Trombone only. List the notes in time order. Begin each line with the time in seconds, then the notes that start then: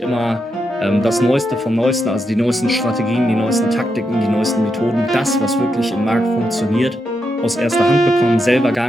0.04 D#4
0.53 F4
0.69 D#4
0.86 D#4
1.03 F4
1.20 F4
1.36 A4
2.64 C4
3.15 D#4
3.31 C4
3.47 A#3
3.80 A3
4.93 D#4
5.08 F4
5.24 C#4
5.41 C#4
5.73 A#3
5.90 C4
6.06 A#3
6.39 A3
7.56 D#4
7.72 F4
8.37 D#4
8.53 C#4
8.69 F#4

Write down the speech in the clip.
immer ähm, das Neueste vom Neuesten, also die neuesten Strategien, die neuesten Taktiken, die neuesten Methoden, das, was wirklich im Markt funktioniert, aus erster Hand bekommen, selber gar